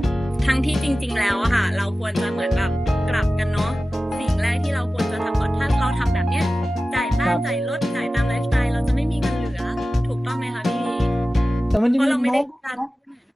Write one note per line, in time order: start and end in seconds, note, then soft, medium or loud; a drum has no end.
0.03 0.35 F#1 medium
0.03 0.27 F3 medium
0.03 1.01 A#3 medium
0.03 0.27 A#3 medium
0.03 0.28 C#4 medium
0.03 1.01 F4 medium
0.03 1.02 G#4 medium
0.03 kick loud
0.03 closed hi-hat medium
0.39 1.19 C#2 medium
0.39 kick medium
0.39 closed hi-hat medium
0.74 0.97 F3 medium
0.74 0.98 A#3 medium
0.74 0.98 C#4 medium
0.74 snare loud
0.74 closed hi-hat medium
0.74 tambourine loud
1.10 2.07 A#3 medium
1.10 2.08 F4 medium
1.10 2.08 G#4 medium
1.10 closed hi-hat soft
1.29 1.50 A#3 soft
1.29 1.49 C#4 soft
1.29 muted fingered electric bass stroke soft
1.45 2.38 F#2 loud
1.45 kick medium
1.45 closed hi-hat medium
1.80 closed hi-hat medium
2.15 2.39 F3 medium
2.15 2.34 A#3 medium
2.15 2.39 A#3 medium
2.15 2.40 C#4 medium
2.15 2.34 F4 medium
2.15 2.35 G#4 medium
2.15 2.38 A#4 loud
2.15 snare loud
2.15 closed hi-hat medium
2.15 tambourine loud
2.36 2.83 A#3 medium
2.36 2.83 F4 medium
2.36 2.83 G#4 medium
2.36 2.52 C#5 medium
2.51 2.83 E1 medium
2.51 2.74 F3 soft
2.51 2.75 A#3 soft
2.51 2.75 C#4 medium
2.51 2.86 F5 medium
2.51 kick medium
2.51 closed hi-hat medium
2.86 3.18 F1 medium
2.86 3.09 D#3 medium
2.86 3.10 A3 medium
2.86 3.84 A3 medium
2.86 3.10 C4 medium
2.86 3.85 D#4 medium
2.86 3.10 G#4 medium
2.86 3.85 G#4 medium
2.86 4.25 D#5 medium
2.86 kick medium
2.86 closed hi-hat medium
3.22 4.15 F1 medium
3.22 kick medium
3.22 closed hi-hat medium
3.57 3.80 D#3 medium
3.57 3.80 A3 medium
3.57 3.81 C4 medium
3.57 3.81 G#4 medium
3.57 snare medium
3.57 closed hi-hat medium
3.57 tambourine loud
3.92 4.90 A3 medium
3.92 4.90 D#4 medium
3.92 4.91 G#4 medium
3.92 4.26 C5 medium
3.92 closed hi-hat medium
4.12 4.33 A3 soft
4.12 4.32 C4 medium
4.12 4.32 G#4 medium
4.28 5.22 F2 medium
4.28 4.47 D#5 medium
4.28 kick medium
4.28 closed hi-hat medium
4.49 4.63 F5 medium
4.64 4.97 D#5 medium
4.64 closed hi-hat medium
4.99 5.22 D#3 medium
4.99 5.22 A3 medium
4.99 5.17 A3 medium
4.99 5.22 C4 medium
4.99 5.17 D#4 medium
4.99 5.22 G#4 medium
4.99 5.18 G#4 medium
4.99 5.18 F5 medium
4.99 snare loud
4.99 closed hi-hat medium
4.99 tambourine loud
5.19 5.65 A3 medium
5.19 5.66 D#4 medium
5.19 5.66 G#4 medium
5.19 5.34 A5 medium
5.35 5.66 F1 medium
5.35 5.67 G#5 medium
5.35 kick medium
5.35 closed hi-hat medium
5.69 6.01 A#1 loud
5.69 5.92 F3 medium
5.69 6.67 A#3 medium
5.69 5.93 A#3 medium
5.69 6.67 C#4 medium
5.69 5.93 C#4 medium
5.69 5.93 F4 medium
5.69 6.68 F4 medium
5.69 5.91 G#5 loud
5.69 kick medium
5.69 closed hi-hat medium
5.91 6.05 A#5 medium
6.05 6.85 F2 medium
6.05 6.25 F5 medium
6.05 kick medium
6.05 closed hi-hat medium
6.27 6.43 G#5 medium
6.40 6.63 F3 medium
6.40 6.64 A#3 medium
6.40 6.64 C#4 medium
6.40 6.64 F4 medium
6.40 6.61 A#5 medium
6.40 snare loud
6.40 closed hi-hat medium
6.40 tambourine loud
6.63 6.78 F5 medium
6.63 snare soft
6.75 7.73 A#3 medium
6.75 7.73 C#4 medium
6.75 7.74 F4 medium
6.75 6.96 G#5 medium
6.75 closed hi-hat medium
6.95 7.16 A#3 soft
6.95 7.16 C#4 soft
6.95 7.15 F4 soft
6.95 7.11 A#5 medium
6.95 muted fingered electric bass stroke soft
7.11 8.04 A#2 loud
7.11 7.47 F5 medium
7.11 kick medium
7.11 closed hi-hat medium
7.47 8.85 C#5 medium
7.47 closed hi-hat medium
7.81 8.04 F3 medium
7.81 7.99 A#3 medium
7.81 8.05 A#3 medium
7.81 8.00 C#4 medium
7.81 8.05 C#4 medium
7.81 8.05 F4 medium
7.81 8.00 F4 medium
7.81 snare medium
7.81 closed hi-hat medium
7.81 tambourine loud
8.01 8.48 A#3 medium
8.01 8.49 C#4 medium
8.01 8.49 F4 medium
8.17 8.48 A#2 medium
8.17 8.40 F3 medium
8.17 8.40 A#3 medium
8.17 8.41 C#4 soft
8.17 8.41 F4 medium
8.17 kick medium
8.17 closed hi-hat medium
8.52 8.83 A#1 loud
8.52 9.49 A#3 medium
8.52 9.50 C#4 medium
8.52 9.50 D#4 medium
8.52 kick medium
8.52 closed hi-hat medium
8.88 9.81 A#1 medium
8.88 kick medium
8.88 closed hi-hat medium
9.23 9.46 F3 medium
9.23 9.46 A#3 medium
9.23 9.47 C#4 medium
9.23 9.47 F4 medium
9.23 snare medium
9.23 closed hi-hat medium
9.23 tambourine loud
9.44 snare soft
9.58 10.56 A#3 medium
9.58 10.56 C#4 medium
9.58 10.56 F4 medium
9.58 closed hi-hat medium
9.77 9.99 A#3 soft
9.77 9.98 C#4 soft
9.77 9.97 F4 medium
9.77 snare soft
9.94 10.87 A#2 medium
9.94 kick medium
9.94 closed hi-hat medium
10.29 10.63 A#5 medium
10.29 closed hi-hat medium
10.64 10.88 F3 medium
10.64 10.83 A#3 medium
10.64 10.88 A#3 medium
10.64 10.88 C#4 medium
10.64 10.83 C#4 medium
10.64 10.88 F4 medium
10.64 10.84 F4 medium
10.64 11.32 F5 medium
10.64 snare medium
10.64 closed hi-hat medium
10.64 tambourine loud
10.85 11.31 A#3 medium
10.85 11.32 C#4 medium
10.85 11.32 F4 medium
11.00 11.31 A#1 medium
11.00 11.23 F3 soft
11.00 11.23 A#3 medium
11.00 11.24 C#4 medium
11.00 11.24 F4 medium
11.00 kick medium
11.00 closed hi-hat medium
11.35 11.66 A#1 medium
11.35 11.58 F3 medium
11.35 11.77 A#3 medium
11.35 11.58 A#3 medium
11.35 11.77 C#4 medium
11.35 11.59 C#4 medium
11.35 11.59 F4 medium
11.35 11.77 F4 medium
11.35 kick medium
11.35 closed hi-hat medium
11.70 11.77 F2 medium
11.70 kick medium
11.70 closed hi-hat medium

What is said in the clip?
ทั้งที่จริง ๆ แล้วอะค่ะ เราควรจะเหมือนแบบกลับกันเนาะสิ่งแรกที่เราควรจะทำก่อนถ้าเราทำแบบเนี้ยจ่ายบ้าคนรับจ่ายรถจ่ายตามไลฟ์สไตล์เราจะไม่มีเงินเหลือถูกต้องไหมคะพี่แต่มันจะเพมีราะเราไม่น้ได้องการน้อง